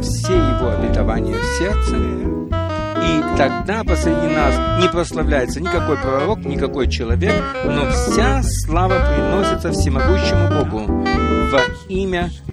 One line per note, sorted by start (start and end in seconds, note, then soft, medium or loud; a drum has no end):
0.07 0.33 A#1 medium
0.24 0.66 E4 medium
0.34 0.61 G1 medium
0.34 0.49 F3 medium
0.34 0.49 A#3 soft
0.34 0.49 D4 soft
0.34 0.49 G4 medium
0.62 0.88 E1 medium
0.62 1.06 D4 medium
0.77 1.14 F3 medium
0.77 1.13 A#3 medium
0.77 1.14 D4 soft
0.77 1.14 G4 medium
0.88 1.14 F1 medium
1.15 1.42 F#1 medium
1.15 1.30 F#3 medium
1.15 1.30 C#4 medium
1.15 1.30 E4 medium
1.15 1.31 A4 medium
1.33 1.74 B4 medium
1.43 1.69 C#2 medium
1.70 1.97 B1 medium
1.70 2.14 A4 medium
1.86 2.22 F#3 medium
1.86 2.22 B3 medium
1.86 2.22 D#4 medium
1.86 2.22 G#4 medium
1.97 2.23 D#2 medium
2.23 2.50 E2 medium
2.23 2.39 E3 medium
2.23 2.39 B3 medium
2.23 2.39 D#4 medium
2.23 2.39 G#4 medium
2.51 2.77 F#2 medium
2.51 2.67 E4 medium
2.69 2.94 D#4 medium
2.78 3.05 G#2 medium
2.95 3.31 E3 medium
2.95 3.31 B3 soft
2.95 3.31 D#4 medium
2.95 3.20 E4 medium
2.95 3.31 G#4 medium
3.06 3.32 E2 medium
3.22 3.47 F4 medium
3.33 3.59 G2 medium
3.33 3.47 F3 medium
3.33 3.47 B3 medium
3.33 3.47 D4 medium
3.33 3.47 G4 medium
3.49 3.59 F4 medium
3.60 3.86 F2 medium
3.87 4.12 D2 medium
3.87 4.05 D#4 medium
4.02 4.38 F3 medium
4.02 4.38 B3 medium
4.02 4.30 D4 medium
4.02 4.39 D4 soft
4.02 4.39 E4 medium
4.13 4.40 B1 medium
4.29 4.57 D#4 medium
4.40 4.67 C2 medium
4.40 4.55 E3 medium
4.40 4.55 B3 medium
4.40 4.55 C4 medium
4.40 4.55 G4 medium
4.56 4.81 E4 medium
4.67 4.82 A1 medium
4.82 4.89 E4 medium
4.82 muted upright bass stroke soft
4.93 5.09 B1 medium
5.10 5.47 E3 soft
5.10 5.47 B3 soft
5.10 5.47 C4 soft
5.10 5.47 G4 medium
5.10 muted upright bass stroke soft
5.21 5.36 C2 medium
5.38 muted upright bass stroke soft
5.48 5.75 D#2 medium
5.65 5.79 F4 medium
5.76 6.02 F#2 medium
5.76 5.95 D#4 medium
5.94 6.04 C#4 medium
6.02 6.29 G#2 medium
6.02 6.19 C4 medium
6.19 6.26 F#3 medium
6.30 6.56 F2 medium
6.45 6.81 F3 medium
6.45 6.81 C4 soft
6.45 6.81 C#4 medium
6.45 6.82 G#4 medium
6.57 6.72 C#2 medium
6.73 muted upright bass stroke soft
6.83 7.09 D#2 medium
7.09 7.36 F2 medium
7.26 7.36 F3 medium
7.26 7.36 G#3 medium
7.26 7.36 C4 medium
7.26 7.37 C#4 medium
7.26 7.42 D#4 medium
7.26 7.37 G#4 medium
7.36 7.63 C#2 medium
7.36 7.54 C#4 medium
7.54 7.70 C4 medium
7.63 7.89 B1 medium
7.63 7.79 F3 medium
7.63 7.79 A3 medium
7.63 7.79 B3 medium
7.63 7.79 D4 medium
7.63 7.79 A4 medium
7.68 7.85 D4 medium
7.83 7.96 C4 medium
7.90 8.05 C2 medium
7.95 8.09 B3 medium
8.06 8.17 E3 medium
8.06 8.17 G#3 medium
8.06 8.17 A#3 medium
8.06 8.18 D4 medium
8.06 8.17 F4 medium
8.06 muted upright bass stroke soft
8.11 8.19 A#3 medium
8.17 8.43 A#1 medium
8.22 8.31 G#3 medium
8.44 8.71 G1 medium
8.72 8.98 A1 medium
8.90 9.04 C4 medium
8.98 9.24 B1 medium
9.03 9.42 D4 medium
9.15 9.51 E3 medium
9.15 9.52 G3 medium
9.15 9.51 A3 medium
9.15 9.52 C4 medium
9.15 9.52 G4 medium
9.25 9.51 C2 medium
9.43 9.53 E4 loud
9.52 9.78 E2 medium
9.68 9.78 D#3 medium
9.68 9.79 G3 medium
9.68 9.78 A3 medium
9.68 9.78 D4 medium
9.68 9.79 G4 medium
9.79 9.88 F2 medium
9.88 9.96 D#2 medium
9.97 10.04 C2 medium
9.97 10.10 C4 medium
10.05 10.32 D#2 medium
10.05 10.50 D4 medium
10.22 10.32 D#3 medium
10.22 10.32 G3 medium
10.22 10.33 A3 medium
10.22 10.33 D4 medium
10.22 10.33 F4 medium
10.33 10.59 G2 medium
10.50 10.60 D#3 medium
10.50 10.60 G3 medium
10.50 10.60 A3 medium
10.50 10.60 D4 medium
10.50 10.60 D#4 medium
10.50 10.60 F4 medium
10.60 10.75 F2 medium
10.76 muted upright bass stroke soft
10.87 11.12 E2 medium
10.87 11.28 E3 medium
10.87 11.28 G3 medium
10.87 11.28 B3 medium
10.87 11.28 D4 medium
10.87 11.28 G4 medium
11.06 11.19 G4 medium
11.13 11.40 D#2 medium
11.17 11.57 A4 medium
11.30 11.40 E3 medium
11.30 11.40 G3 medium
11.30 11.40 B3 medium
11.30 11.40 D4 medium
11.30 11.41 A4 medium
11.41 11.56 D2 medium
11.57 11.64 B4 loud
11.57 muted upright bass stroke soft
11.68 11.94 E2 medium
11.94 12.10 D#2 medium
12.11 muted upright bass stroke soft
12.22 12.48 C#2 medium